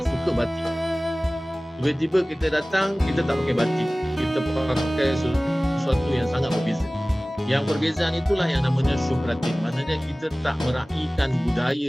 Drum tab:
CC |------------------------------|x-----------------------------|------------------------------|------------------------------|
HH |x--x--x--x--x--x--x--x--------|---x--x--x--x--x--x--x--x--x--|x--x--x--x--x--x--x--x--x--x--|x--x--x--x--x--x--x--x--x--x--|
SD |------r-----------r-----o-o-o-|---o--o--o--------o-----------|------o-----------o--------o--|------o--o-----o--o--------o--|
BD |o--o--------o-----------o-----|o-----------------------o--o--|o--------o--o-----------o--o--|o-----------------------o--o--|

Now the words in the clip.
suka batik. Tiba-tiba kita datang, kita tak pakai batik. Kita pakai sesuatu yang sangat berbeza. Yang perbezaan itulah yang namanya syuhratin. Maknanya kita tak meraihkan budaya